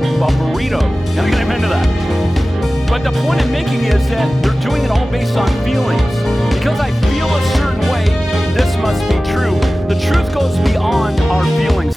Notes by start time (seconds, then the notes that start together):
Already playing: C3 A#3 C4 D4 G4 G#4 A#4 D5
0.00 C3 D#3 A#3 C4 D4 A#4, open hi-hat
0.05 A#4
0.16 C3, muted clean electric guitar stroke, high conga
0.28 C3, muted clean electric guitar stroke, kick, snare, closed hi-hat, cowbell, muted conga, high conga
0.42 D#3 A#3 D4 G4, muted conga
0.54 G1, muted clean electric guitar stroke, open hi-hat, high conga, low conga
0.68 muted clean electric guitar stroke
0.79 F1 D#3 F3 G#3 C4 D#4 F4 G4 G#4 D#5, kick, closed hi-hat, cowbell
0.94 F1, muted clean electric guitar stroke, muted conga
1.06 F2, muted clean electric guitar stroke, open hi-hat
1.18 F3 G#3 C4 D#4 G4, high conga
1.22 D#3
1.32 F1 D#3 G#3 C4 G4, kick, snare, closed hi-hat, cowbell
1.46 muted clean electric guitar stroke
1.58 F2, muted clean electric guitar stroke, open hi-hat
1.71 F2 D#3 G#3 C4 G#4
1.84 F1, muted clean electric guitar stroke, kick, closed hi-hat, cowbell, muted conga, low conga
1.97 D#3 G#3 C4 G4, snare, muted conga
2.09 F2 D#3 F3 G#3 C4 D#4 G4 A#4, open hi-hat
2.24 F2, high conga
2.36 F2, muted clean electric guitar stroke, kick, snare, closed hi-hat, cowbell, muted conga, high conga
2.49 D#3 G#3 C4 G4, muted conga
2.61 C2 C3 D3 D#3 A#3 C4 G4 A#4 D#5, muted clean electric guitar stroke, open hi-hat, high conga, low conga
2.76 muted clean electric guitar stroke
2.87 D#3 A#3 D4 G4, kick, closed hi-hat, cowbell
3.02 C2, muted clean electric guitar stroke, muted conga
3.13 C3 D#3 A#3 D4 A#4, open hi-hat
3.26 D3 D#3 A#3 C4 D4 G4 A#4, high conga
3.40 C2, muted clean electric guitar stroke, kick, snare, closed hi-hat, cowbell
3.54 muted clean electric guitar stroke
3.65 C3 D#3 A#3 D4 G4, open hi-hat
3.80 C3, muted clean electric guitar stroke
3.91 C2, kick, closed hi-hat, cowbell, muted conga, low conga
4.06 muted clean electric guitar stroke, snare, muted conga
4.17 C3 D3 D#3 A#3 C4 D4 A#4, open hi-hat
4.31 C3, muted clean electric guitar stroke, high conga
4.43 C3, muted clean electric guitar stroke, kick, snare, closed hi-hat, cowbell, high conga
4.57 D#3 A#3 D4 G4, muted conga
4.69 A#1 G#3 A#3 C4 D4 F4 G#4 A#4 C5 D5, muted clean electric guitar stroke, open hi-hat, high conga, low conga
4.83 muted clean electric guitar stroke
4.95 F3 C4 D4 G#4, kick, closed hi-hat, cowbell, muted conga
5.09 A#1, muted clean electric guitar stroke, muted conga
5.21 A#2, muted clean electric guitar stroke, open hi-hat
5.34 F3 G#3 C4 D4 G#4 A#4, high conga
5.47 A#1 F3 C4 D4 G#4, kick, snare, closed hi-hat, cowbell
5.60 muted clean electric guitar stroke, low conga
5.73 A#2, muted clean electric guitar stroke, open hi-hat
5.86 A#2 F3 C4 D4 A#4
5.98 A#1 F3 C4 D4 G#4, kick, closed hi-hat, cowbell, muted conga, low conga
6.12 A#2, muted clean electric guitar stroke, muted conga
6.24 A#1 G#3 C4 D4 A#4, muted clean electric guitar stroke, open hi-hat
6.38 A#2 F3 C4 D4 A#4, high conga
6.51 A#1, muted clean electric guitar stroke, kick, snare, closed hi-hat, cowbell, high conga
6.64 A#2 F3 C4 D4 G#4, muted conga
6.76 A#1, muted clean electric guitar stroke, open hi-hat, high conga, low conga
6.90 A#2, muted clean electric guitar stroke
7.02 F1 D#3 F3 G#3 C4 D#4 G4 C5 D#5, kick, crash, cowbell
7.16 F1, muted clean electric guitar stroke, muted conga
7.29 F2 D#3 G#3 C4 G#4, open hi-hat
7.42 D#3 G#3 C4 G4, high conga
7.55 F1, muted clean electric guitar stroke, kick, snare, closed hi-hat, cowbell, muted conga
7.69 muted conga, low conga
7.81 F2 D#3 G#3 C4 D4 G4 D5, open hi-hat
7.95 F2, muted clean electric guitar stroke
8.06 F1 D#4 D#5, kick, closed hi-hat, cowbell, muted conga, low conga
8.32 F2 D#3 G#3 C4 G#4, open hi-hat, cowbell
8.46 F2, muted clean electric guitar stroke, high conga
8.58 F2 F4 F5, muted clean electric guitar stroke, kick, snare, closed hi-hat, cowbell, high conga
8.72 D#3 G#3 C4 D#4 G4 D#5, muted conga
8.83 G1 F3 G#3 C4 D#4 F4 G4 F5, muted clean electric guitar stroke, open hi-hat, high conga, low conga
8.99 G#4 G#5, muted clean electric guitar stroke
9.10 F1 D#3 F3 G#3 C4 D#4 F4 G4, kick, closed hi-hat, cowbell, muted conga
9.17 G4
9.24 F1, muted clean electric guitar stroke, muted conga
9.36 F2, muted clean electric guitar stroke, open hi-hat
9.50 D#3 G#3 C4 G4, high conga
9.62 F1 D#3 G#3 C4 G4, kick, snare, closed hi-hat, cowbell
9.76 muted clean electric guitar stroke, muted conga, low conga
9.88 F2, muted clean electric guitar stroke, open hi-hat
10.01 F2 D#3 G#3 C4 G#4
10.13 F1 D#3 G#3 C4 G4, kick, closed hi-hat, cowbell, low conga
10.27 muted clean electric guitar stroke, snare, muted conga
10.40 F2, muted clean electric guitar stroke, open hi-hat, cowbell
10.53 F2 D#3 G#3 C4 G#4, high conga
10.66 F2, muted clean electric guitar stroke, kick, snare, closed hi-hat, cowbell, muted conga, high conga
10.80 D#3 G#3 C4 G4, muted conga
10.91 D2 F3 G#3 C4 D#4 G4, muted clean electric guitar stroke, open hi-hat, high conga, low conga
11.06 muted clean electric guitar stroke
11.17 D#2 D#3 G3 A#3 D4 F4 F#4 G4 A#4, kick, closed hi-hat, cowbell, muted conga
11.25 G4
11.32 D#2, muted clean electric guitar stroke, muted conga
11.43 D#3 G3 A#3 D4 A#4, open hi-hat
11.58 G3 A#3 D4 G4, high conga
11.70 D#2, muted clean electric guitar stroke, kick, snare, closed hi-hat, cowbell
11.84 muted clean electric guitar stroke, low conga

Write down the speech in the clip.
a burrito. Can I get into that? But the point I'm making is that they're doing it all based on feelings. Because I feel a certain way, this must be true. The truth goes beyond our feelings.